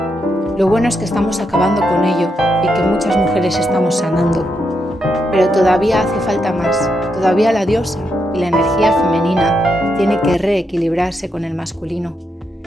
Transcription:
Already playing: E2 E3 G4 A#4
0.23 E3 G3 D4
0.67 A1
1.11 G3 A3 A#3 C#4
1.54 D2 E5 F5 B5
1.81 C5 F5 A5
1.96 E3 F3 C4 D4
2.38 A1 C5 E5 G5
2.67 A4 C5 F5
2.81 E3 F3 C4 D4
3.10 B4 D#5 F#5
3.25 G#2
3.54 B4 D#5 F#5
3.68 F#3 G#3 B3
3.98 G#4 B4 D#5
4.12 C#2 F3
4.58 F3 B3 C#4 D#4
5.01 D#2 G4 C5 D#5
5.33 G4 A#4 D5
5.49 G3 C4 D#4
5.91 A#1 A#2 G4 C5
6.36 G3 C4 D#4
6.64 G#4 C5 E5
6.81 A#1
7.23 G#3 A#3 C4 D4
7.68 F1
8.11 G#3 A#3 C4 D4
8.53 C2 E3 D5 E5 B5
8.82 D5 E5 A5
8.95 E3 B3 C4 D4
9.37 A1 C#5 E5 G5
9.65 C#5 F5
9.80 G3 A3 C#4
10.07 A4 C5 F5
10.23 D2 D3

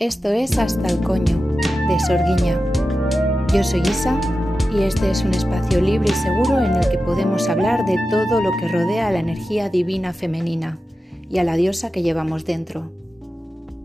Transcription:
0.49 A#1 A#2 D3 A3 C4 A4, kick, closed hi-hat
0.54 D4 C5
0.89 closed hi-hat
1.26 D2, kick, closed hi-hat
1.58 A#5
1.63 A5, snare, closed hi-hat
2.00 F5, closed hi-hat
2.38 G1 C5, kick, closed hi-hat
2.74 C2 C3 D#3 A#3 D#4 A#4 C5 D5, kick, closed hi-hat
3.11 D#5, closed hi-hat
3.49 C2 F5, kick, closed hi-hat
3.84 F1 F3 C4 D#4 A4, snare, closed hi-hat
3.89 A5
4.22 A1, closed hi-hat
4.60 F1, kick, closed hi-hat
4.94 A#1 A#2 D3 A3 C4, kick, closed hi-hat
4.99 D4 C5
5.33 closed hi-hat
5.71 D2, kick, closed hi-hat
6.07 A5, snare, closed hi-hat
6.45 F5, closed hi-hat
6.82 F1 C5, kick, closed hi-hat
7.16 A#2 A3
7.21 D4 F4 D5
7.58 A5
7.96 A5
8.32 A#5

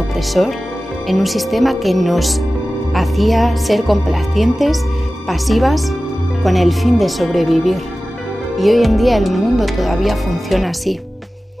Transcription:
Already playing: G1 D#3 A#3 D4 F4 G4 A#4 G5 D6
0.09 D4
0.51 A#3
1.35 C5
1.59 A#4
2.01 G4
2.15 C2 C3 A#3 D4
2.19 D#4 C5 A#5 D6
2.23 G4
2.84 D2
3.43 A#3
3.85 D2
4.27 D#2
4.68 C2
5.34 C2
5.47 D3 C4 D4 A#4
5.51 D2 F4 G4 G5
5.56 G4
6.17 F2
6.34 A#3
6.76 F4
7.18 A#3
8.26 G4
8.44 A#4
8.68 D5
8.81 F1 F3 A3 C4 G4 A4 D#6, kick, closed hi-hat
8.87 D#4 G4
9.26 closed hi-hat
9.51 G1
9.68 A3, finger snap, closed hi-hat
10.09 D#4, closed hi-hat
10.51 G1 A3, closed hi-hat

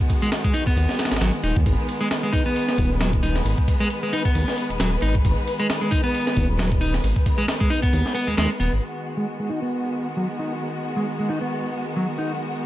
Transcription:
Already playing: D#3 G#3 B3 F#4
0.10 kick, ride
0.22 G#3, ride
0.32 snare, ride
0.44 G#3, kick
0.54 D#4, ride
0.67 B3, kick
0.76 D#2, ride
0.89 snare
0.99 snare, ride
1.05 snare, ride
1.12 G#1, snare, ride
1.16 snare, ride
1.21 G#1 F#3, snare, ride
1.44 D#1 D#4, ride
1.56 D#2, kick
1.66 G#1 B4, kick, ride
1.89 ride
2.01 G#3
2.11 snare, ride
2.23 G#3
2.33 D#4, kick, ride
2.46 B3
2.56 ride
2.69 snare
2.78 D#1, kick, ride
3.01 F#3, snare, open hi-hat
3.13 kick
3.23 D#4, ride
3.36 snare
3.45 G#1, ride
3.58 kick
3.68 kick, ride
3.80 G#3
3.90 ride
4.03 G#3
4.13 D#4, ride
4.25 B3, kick
4.35 D#2, ride
4.48 snare
4.58 ride
4.70 D#1, ride
4.80 D#1 F#3, snare, ride
5.02 G#1 D#4, ride
5.15 kick
5.25 G#1, kick, ride
5.47 ride
5.60 G#3
5.70 snare, ride
5.81 G#3
5.91 D#4, kick, ride
6.04 B3
6.15 ride
6.27 snare
6.37 D#1, kick, ride
6.59 F#3, snare, open hi-hat
6.72 kick
6.81 D#4, ride
6.94 snare
7.04 G#1, ride
7.16 kick
7.26 kick, ride
7.38 G#3, ride
7.48 snare, ride
7.60 G#3, kick
7.70 D#4, ride
7.82 B3, kick
7.93 D#2, ride
8.06 snare
8.15 B3, ride
8.27 D#2 G#3, ride
8.37 D#2 G#3, snare, ride
8.60 D#1 B3, ride
8.73 G#1
8.82 D#3 G#3 B3 F#4
9.17 G#3
9.40 G#3
9.49 D#4
9.62 B3
10.17 F#3
10.39 D#4
10.97 G#3
11.19 G#3
11.29 D#4
11.41 B3
11.96 F#3
12.19 D#4

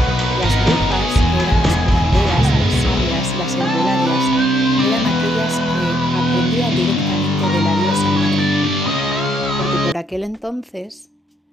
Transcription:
Already playing: B2 B3 D#4 F#4 B4 D#5 F#5 D#6
0.07 B1
0.19 D#4, ride
0.43 G#1 B3 A#4, ride
0.67 D#4, snare, ride
0.81 F#1
0.91 F#4 G#4, ride
1.16 E1 E2 E5 G#5 E6, kick, ride
1.40 G#3, ride
1.52 kick
1.64 E1 B3, snare, ride
1.88 E4, kick, ride
2.01 E1
2.13 B3, kick, snare
2.25 snare
2.37 C#2 G#3, high tom
2.49 high tom
2.62 B3, mid tom
2.73 B1, mid tom
2.85 E4, floor tom
2.97 floor tom
3.09 C3 G3 D4 E4 C5
3.13 C4
3.60 A4
4.07 B4
4.33 C5
4.78 G3 C4 D5
4.82 C3
5.02 E2 B2 E3 G#3 B3 B4
6.71 E2 B2 E3
6.95 G2 D3 G3 B3 D4
7.43 A#4
7.91 B4
8.16 C#5
8.39 D5
8.63 G2 D3 G3
8.86 C#3 G#3 C#4 F4 C#5 D#5
9.12 F5
9.60 D#5

